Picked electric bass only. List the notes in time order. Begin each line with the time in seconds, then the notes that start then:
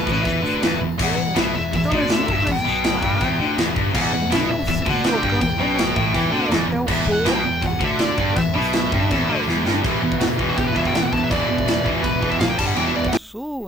0.07 A1
0.25 E2
0.43 D2
0.62 E1
0.81 E1
0.99 E1
1.18 E1
1.36 B1
1.55 E1
1.74 E1
1.91 D2
2.28 G1
2.46 E1
2.67 B1
3.03 G1
3.20 E1
3.40 D2
3.58 E1
3.76 G1
3.94 E1
4.13 E1
4.31 B1
4.50 E1
4.68 E1
4.86 D2
5.22 G1
5.41 E1
5.58 B1
5.96 A1
6.14 E2
6.32 D2
6.49 E1
6.68 E1
6.88 E1
7.07 E1
7.25 B1
7.44 E1
7.63 E1
7.80 D2
8.18 G1
8.37 E1
8.55 B1
8.92 G1
9.11 E1
9.28 D2
9.46 E1
9.64 G1
9.84 E1
10.00 E1
10.19 E1
10.39 E1
10.58 E1
10.76 E1
10.93 E1
11.12 E1
11.31 E1
11.49 E1
11.67 E1
11.86 E1
12.04 E1
12.22 E1
12.40 A#1
12.59 G1
12.77 E1
12.96 E1
13.13 E1